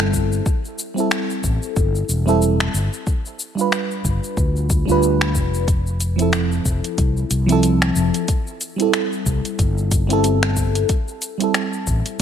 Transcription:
Already playing: G1 G3 C4 E4 A4
0.00 finger snap, cabasa
0.13 kick, cabasa
0.32 cabasa
0.46 kick, cabasa
0.65 cabasa
0.79 cabasa
0.94 G3 C4 E4, cabasa
1.00 A4
1.11 finger snap, cabasa
1.30 cabasa
1.44 A1, kick, cabasa
1.63 cabasa
1.76 G1, kick, cabasa
1.95 cabasa
2.09 E1, cabasa
2.26 G3 C4 E4 A4, cabasa
2.42 cabasa
2.60 finger snap, cabasa
2.74 G1, cabasa
2.93 cabasa
3.07 kick, cabasa
3.26 cabasa
3.40 cabasa
3.55 G3 D4 F4, cabasa
3.61 B4
3.72 finger snap, cabasa
3.91 cabasa
4.05 G1, kick, cabasa
4.24 cabasa
4.37 D2, kick, cabasa
4.56 cabasa
4.70 kick, cabasa
4.85 D2 G3 D4 F4, cabasa
4.92 B4
5.03 cabasa
5.21 finger snap, cabasa
5.35 F1, kick, cabasa
5.54 cabasa
5.68 kick, closed hi-hat, cabasa
5.87 cabasa
6.00 closed hi-hat, cabasa
6.16 F3 C4 E4, closed hi-hat, cabasa
6.22 A4
6.33 finger snap, closed hi-hat, cabasa
6.52 cabasa
6.65 F1, kick, cabasa
6.84 closed hi-hat, cabasa
6.98 C2, kick, closed hi-hat, cabasa
7.17 cabasa
7.31 C2, closed hi-hat, cabasa
7.46 F3 C4 E4, closed hi-hat, cabasa
7.52 A4
7.63 closed hi-hat, cabasa
7.82 finger snap, cabasa
7.96 F1, cabasa
8.14 closed hi-hat, cabasa
8.28 kick, closed hi-hat, cabasa
8.47 cabasa
8.61 closed hi-hat, cabasa
8.76 G3 C4, closed hi-hat, cabasa
8.80 E4 A4
8.93 finger snap, closed hi-hat, cabasa
9.12 cabasa
9.26 C2, kick, cabasa
9.45 closed hi-hat, cabasa
9.59 G1, kick, closed hi-hat, cabasa
9.78 cabasa
9.91 kick, closed hi-hat, cabasa
10.07 G3 C4 E4, closed hi-hat, cabasa
10.13 A4
10.24 closed hi-hat, cabasa
10.43 finger snap, cabasa
10.56 kick, cabasa
10.75 closed hi-hat, cabasa
10.89 kick, closed hi-hat, cabasa
11.08 cabasa
11.22 closed hi-hat, cabasa
11.38 G3 C4 E4, closed hi-hat, cabasa
11.44 A4
11.54 finger snap, closed hi-hat, cabasa
11.73 cabasa
11.87 A1, kick, cabasa
12.06 closed hi-hat, cabasa

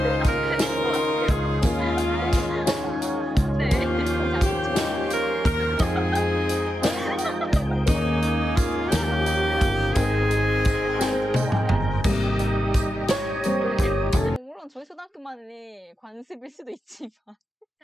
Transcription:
Already playing: C#2 C#3 D#3 C#4 D#4 F4 G#4 C5
0.24 A#4, kick, closed hi-hat, tambourine
0.57 C#4 D#4 F4 G#4 A#4 C5, snare, closed hi-hat, tambourine
0.62 D#4 F4
0.93 closed hi-hat, tambourine
1.28 C#2 G#4, kick, closed hi-hat
1.61 D#2 D#3 G#3 C#4 D#4 F4 G#4 A#4, kick, closed hi-hat, tambourine
1.66 F4
1.98 closed hi-hat
2.33 kick, snare, closed hi-hat, tambourine
2.66 C#4 D#4 F4 G#4 C#5, snare, closed hi-hat, tambourine
3.02 closed hi-hat, tambourine
3.36 C#2, kick, closed hi-hat
3.69 D#2 D#3 F3 C#4 D#4 F4 G4 C5, kick, closed hi-hat, tambourine
3.73 A#3 C#4 F4
3.78 G4
4.06 closed hi-hat
4.41 A#3 C#4 G4, kick, closed hi-hat, tambourine
4.73 C#4 D#4 F4 G4 D#5, snare, closed hi-hat, tambourine
5.10 A#4, closed hi-hat, tambourine
5.45 D#2 A#4, kick, closed hi-hat
5.78 F2 F3 G#3 C4 D#4 F4 F#4 G#4 G5, kick, closed hi-hat, tambourine
5.86 G5
6.15 closed hi-hat
6.49 closed hi-hat, tambourine
6.82 C4 D#4 F4 A#4 G5, snare, closed hi-hat, tambourine
7.18 closed hi-hat, tambourine
7.53 C#2, kick, closed hi-hat
7.86 D#2 D#3 G#3 A#3 C#4 D#4 G4 G#4 A#4, kick, closed hi-hat, tambourine
7.95 G#4
8.22 closed hi-hat
8.56 F4, kick, closed hi-hat, tambourine
8.89 D#2 D#3 F3 A#3 C#4 D#4 F4 G4, snare, closed hi-hat, tambourine
8.94 A#4
9.26 closed hi-hat, tambourine
9.61 G1, kick, closed hi-hat
9.93 G#1 G#2 G#3 C4 D#4 G#4 A#4 G5, kick, closed hi-hat, tambourine
9.97 C4 D#4 G#4 A#4
10.31 closed hi-hat
10.65 kick, closed hi-hat, tambourine
10.99 C4 D#4 G#4 A#4 G5, snare, tambourine
11.09 C5
11.34 D#5, high tom, tambourine
11.52 G5, mid tom
11.69 G1 A#5, mid tom
12.04 G#1 C3 G3 A#3 D#4 G4 D#5, kick, crash, tambourine
12.39 closed hi-hat
12.74 kick, closed hi-hat, tambourine
13.08 C#5, snare, closed hi-hat, tambourine
13.43 G3 A#3 C4 C5, closed hi-hat, tambourine
13.64 A#4
13.79 G1 G4, kick, closed hi-hat
14.12 F1 C#3 D#3 G#3 A3 C#4 D#4 F4 A4 C#5, kick, closed hi-hat, tambourine
14.20 A3

